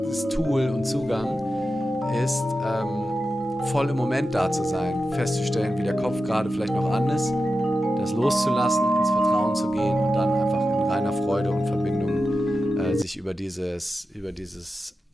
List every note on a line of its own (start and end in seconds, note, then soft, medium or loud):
0.00 0.40 G#2 medium
0.00 0.17 D#4 soft
0.00 0.11 E4 soft
0.00 0.09 C#5 soft
0.05 0.36 B3 soft
0.05 0.16 C#5 medium
0.11 0.19 E4 soft
0.16 0.26 E4 soft
0.16 0.24 C#5 soft
0.24 0.44 D#4 soft
0.24 0.33 E4 soft
0.24 0.31 C#5 medium
0.31 0.40 E4 soft
0.31 0.40 C#5 medium
0.45 1.98 C3 medium
0.45 0.52 G4 medium
0.45 0.51 E5 medium
0.51 0.60 G4 soft
0.51 0.58 E5 medium
0.58 0.67 G4 soft
0.58 0.65 E5 medium
0.63 0.95 A3 soft
0.63 0.74 G4 soft
0.63 0.73 E5 medium
0.73 0.81 G4 soft
0.73 0.79 E5 medium
0.79 0.89 G4 soft
0.79 0.86 E5 medium
0.84 1.15 D4 soft
0.84 0.93 E5 medium
0.89 0.96 G4 soft
0.93 1.02 G4 soft
0.93 1.00 E5 medium
1.00 1.35 A3 soft
1.00 1.08 G4 soft
1.00 1.06 E5 medium
1.06 1.16 G4 soft
1.06 1.14 E5 medium
1.14 1.19 G4 soft
1.14 1.20 E5 medium
1.23 1.54 G3 soft
1.23 1.30 C5 medium
1.23 1.30 G5 medium
1.30 1.38 C5 soft
1.30 1.37 G5 medium
1.37 1.46 C5 soft
1.37 1.45 G5 medium
1.43 1.74 D4 soft
1.43 1.54 C5 soft
1.43 1.52 G5 medium
1.52 1.61 C5 soft
1.52 1.59 G5 medium
1.59 1.94 A3 soft
1.59 1.69 C5 soft
1.59 1.65 G5 medium
1.65 1.76 C5 soft
1.65 1.74 G5 medium
1.74 1.84 C5 soft
1.74 1.81 G5 medium
1.81 2.01 D4 soft
1.81 1.92 C5 soft
1.81 1.88 G5 medium
1.88 1.95 G5 medium
1.92 1.98 C5 soft
1.92 1.99 G5 medium
2.02 3.54 C3 medium
2.02 2.09 D5 medium
2.02 2.08 A#5 medium
2.08 2.17 D5 soft
2.08 2.14 A#5 medium
2.14 2.23 D5 medium
2.14 2.21 A#5 medium
2.21 2.53 G#4 soft
2.21 2.30 D5 medium
2.21 2.27 A#5 medium
2.27 2.38 D5 medium
2.27 2.33 A#5 medium
2.33 2.39 A#5 medium
2.38 2.72 E4 soft
2.38 2.45 D5 soft
2.38 2.45 A#5 medium
2.45 2.52 D5 medium
2.45 2.51 A#5 medium
2.51 2.60 D5 medium
2.51 2.57 A#5 medium
2.57 2.67 D5 medium
2.57 2.63 A#5 medium
2.62 2.93 G#4 soft
2.62 2.71 A#5 medium
2.67 2.76 D5 soft
2.67 2.77 A#5 medium
2.81 3.12 G#3 soft
2.81 2.90 B4 medium
2.81 2.88 G#5 medium
2.88 2.97 B4 soft
2.88 2.95 G#5 medium
2.95 3.04 B4 soft
2.95 3.03 G#5 medium
3.01 3.31 E4 soft
3.01 3.11 B4 soft
3.01 3.10 G#5 medium
3.10 3.18 B4 medium
3.10 3.16 G#5 medium
3.16 3.26 B4 soft
3.16 3.24 G#5 medium
3.20 3.51 G#3 soft
3.20 3.31 G#5 medium
3.26 3.33 B4 medium
3.31 3.41 B4 soft
3.31 3.38 G#5 medium
3.38 3.59 E4 soft
3.38 3.49 B4 medium
3.38 3.45 G#5 medium
3.45 3.54 B4 soft
3.45 3.52 G#5 medium
3.52 3.55 G#5 medium
3.59 5.08 C3 medium
3.59 3.95 A#4 medium
3.59 3.96 G5 medium
3.78 4.08 F4 medium
3.97 4.28 D#4 soft
3.97 4.33 C5 medium
3.97 4.34 G#5 medium
4.16 4.47 F4 soft
4.35 4.66 F3 soft
4.35 4.42 A#4 medium
4.35 4.42 G5 medium
4.42 4.50 A#4 soft
4.42 4.50 G5 medium
4.50 4.56 A#4 medium
4.50 4.57 G5 medium
4.54 4.85 D#4 medium
4.54 4.64 A#4 soft
4.54 4.64 G5 medium
4.64 4.72 A#4 medium
4.64 4.71 G5 medium
4.71 5.04 F3 medium
4.71 4.79 A#4 soft
4.71 4.78 G5 medium
4.78 4.88 A#4 medium
4.78 4.85 G5 medium
4.85 4.96 A#4 soft
4.85 4.93 G5 medium
4.93 5.12 D#4 soft
4.93 5.04 A#4 medium
4.93 4.99 G5 medium
4.99 5.09 G5 medium
5.04 5.08 A#4 soft
5.12 6.64 C3 medium
5.12 5.21 G#4 medium
5.12 5.19 F5 medium
5.19 5.30 G#4 medium
5.19 5.26 F5 medium
5.26 5.33 F5 medium
5.30 5.62 G3 soft
5.30 5.38 G#4 medium
5.30 5.39 F5 medium
5.38 5.46 G#4 medium
5.38 5.46 F5 medium
5.46 5.54 G#4 medium
5.46 5.53 F5 medium
5.51 5.82 D#4 medium
5.51 5.62 G#4 medium
5.51 5.60 F5 medium
5.60 5.71 G#4 medium
5.60 5.66 F5 medium
5.66 6.01 G3 medium
5.66 5.73 F5 medium
5.71 5.80 G#4 medium
5.71 5.79 F5 medium
5.79 5.86 G#4 medium
5.79 5.86 F5 medium
5.89 6.21 C4 medium
5.89 6.26 G4 medium
5.89 6.27 D#5 medium
6.09 6.40 D#4 medium
6.29 6.60 G3 medium
6.48 6.68 D#4 medium
6.68 8.18 C3 medium
6.68 6.75 A#4 medium
6.68 6.74 G5 medium
6.74 6.83 A#4 medium
6.74 6.81 G5 medium
6.81 6.92 A#4 medium
6.81 6.88 G5 medium
6.87 7.19 A#3 medium
6.87 6.94 G5 medium
6.92 6.98 A#4 medium
6.92 6.99 G5 medium
6.98 7.07 A#4 medium
6.98 7.07 G5 medium
7.07 7.38 D#4 medium
7.07 7.15 A#4 medium
7.07 7.14 G5 medium
7.14 7.23 A#4 medium
7.14 7.20 G5 medium
7.20 7.29 A#4 soft
7.20 7.27 G5 medium
7.26 7.57 A#3 medium
7.26 7.37 A#4 medium
7.26 7.33 G5 medium
7.33 7.40 G5 medium
7.37 7.44 A#4 medium
7.37 7.47 G5 medium
7.44 7.76 G3 medium
7.44 7.53 A#4 medium
7.44 7.53 G5 medium
7.53 7.61 A#4 soft
7.53 7.59 G5 medium
7.59 7.68 A#4 medium
7.59 7.66 G5 medium
7.64 7.95 D#4 medium
7.64 7.72 G5 medium
7.68 7.75 A#4 soft
7.72 7.80 A#4 medium
7.72 7.80 G5 medium
7.83 8.14 A#3 medium
7.83 8.20 C5 medium
7.83 8.20 G#5 medium
8.03 8.33 D#4 medium
8.22 8.53 G3 medium
8.22 8.29 D#5 medium
8.22 8.28 C6 loud
8.28 8.37 D#5 medium
8.28 8.35 C6 medium
8.35 8.42 D#5 medium
8.35 8.41 C6 medium
8.41 8.73 A#3 medium
8.41 8.48 D#5 medium
8.41 8.47 C6 medium
8.47 8.55 D#5 medium
8.47 8.53 C6 medium
8.53 8.62 D#5 medium
8.53 8.59 C6 medium
8.59 8.92 D#4 medium
8.59 8.69 D#5 medium
8.59 8.65 C6 medium
8.65 8.75 D#5 medium
8.65 8.71 C6 medium
8.71 8.81 D#5 medium
8.71 8.78 C6 medium
8.78 9.11 A#3 medium
8.78 8.89 D#5 medium
8.78 8.84 C6 medium
8.84 8.90 C6 medium
8.89 8.95 D#5 medium
8.89 8.96 C6 medium
8.95 9.02 D#5 medium
8.95 9.02 C6 medium
9.00 9.31 G3 medium
9.00 9.09 D#5 medium
9.00 9.09 C6 medium
9.09 9.15 D#5 medium
9.09 9.15 C6 medium
9.15 9.50 D#4 medium
9.15 9.22 D#5 medium
9.15 9.22 C6 medium
9.22 9.29 D#5 medium
9.22 9.27 C6 medium
9.27 9.34 D#5 medium
9.27 9.34 C6 medium
9.39 9.69 A#3 medium
9.39 9.75 C#5 medium
9.39 9.75 A#5 medium
9.58 9.77 D#4 medium
9.78 11.28 C3 medium
9.78 9.85 C#5 medium
9.78 9.84 G#5 loud
9.84 9.92 C#5 medium
9.84 9.90 G#5 medium
9.90 9.98 C#5 medium
9.90 9.97 G#5 medium
9.97 10.27 G#3 medium
9.97 10.06 C#5 medium
9.97 10.02 G#5 medium
10.02 10.12 C#5 medium
10.02 10.09 G#5 medium
10.09 10.18 C#5 medium
10.09 10.15 G#5 medium
10.15 10.46 D#4 medium
10.15 10.25 C#5 medium
10.15 10.23 G#5 medium
10.23 10.32 C#5 medium
10.23 10.29 G#5 medium
10.29 10.39 C#5 medium
10.29 10.35 G#5 medium
10.35 10.66 G#3 medium
10.35 10.42 G#5 medium
10.39 10.46 C#5 medium
10.39 10.48 G#5 medium
10.46 10.53 C#5 medium
10.46 10.55 G#5 medium
10.53 10.85 C4 medium
10.53 10.60 C#5 medium
10.53 10.61 G#5 medium
10.60 10.66 C#5 medium
10.60 10.67 G#5 medium
10.66 10.73 C#5 medium
10.66 10.74 G#5 medium
10.73 11.04 D#4 medium
10.73 10.80 C#5 medium
10.73 10.79 G#5 medium
10.79 10.89 C#5 medium
10.79 10.85 G#5 medium
10.85 10.89 G#5 medium
10.93 11.24 G#3 medium
10.93 11.01 G#4 medium
10.93 11.00 F5 medium
11.00 11.08 G#4 medium
11.00 11.08 F5 medium
11.08 11.16 G#4 medium
11.08 11.16 F5 medium
11.13 11.44 D#4 medium
11.13 11.23 G#4 medium
11.13 11.23 F5 medium
11.23 11.31 G#4 medium
11.23 11.30 F5 medium
11.30 12.81 C3 medium
11.30 11.38 G#4 medium
11.30 11.38 F5 medium
11.38 11.45 G#4 medium
11.38 11.45 F5 medium
11.45 11.52 G#4 medium
11.45 11.52 F5 medium
11.51 11.82 G#3 medium
11.51 11.59 G#4 medium
11.51 11.61 F5 medium
11.59 11.66 G#4 medium
11.59 11.67 F5 medium
11.66 11.72 G#4 medium
11.66 11.73 F5 medium
11.70 12.01 D#4 medium
11.70 11.78 G#4 medium
11.70 11.80 F5 medium
11.78 11.86 G#4 medium
11.78 11.88 F5 medium
11.86 12.20 G#3 medium
11.86 11.93 G#4 medium
11.86 11.95 F5 medium
11.93 12.00 G#4 medium
11.93 12.05 F5 medium
12.00 12.05 G#4 medium
12.08 12.39 C4 medium
12.08 12.15 C#4 medium
12.08 12.17 G#4 medium
12.15 12.22 C#4 medium
12.15 12.25 G#4 medium
12.22 12.31 C#4 medium
12.22 12.33 G#4 medium
12.27 12.39 C#4 medium
12.27 12.58 D#4 medium
12.33 12.40 G#4 medium
12.39 12.47 C#4 medium
12.39 12.48 G#4 medium
12.47 12.77 G#3 medium
12.47 12.55 C#4 soft
12.47 12.55 G#4 medium
12.55 12.63 C#4 medium
12.55 12.63 G#4 medium
12.63 12.69 C#4 medium
12.63 12.85 D#4 medium
12.63 12.71 G#4 medium
12.69 12.76 C#4 medium
12.69 12.82 G#4 medium
12.76 12.81 C#4 soft
12.85 13.02 A#2 medium
12.85 12.92 D4 medium
12.85 12.93 A#4 medium
12.92 13.02 D4 soft
12.92 13.02 A#4 medium